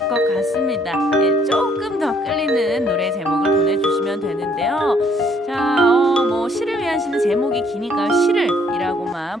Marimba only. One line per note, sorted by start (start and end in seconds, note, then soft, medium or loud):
0.16 0.41 A#4 medium
0.94 1.19 D4 medium
1.13 1.38 G4 medium
2.48 2.74 A#4 medium
3.26 3.51 D4 medium
3.45 3.70 G4 medium
4.81 5.06 G#4 medium
5.58 5.83 D4 medium
5.77 6.03 F4 medium
7.13 7.38 G#4 medium
7.90 8.16 D4 soft
8.10 8.35 F4 medium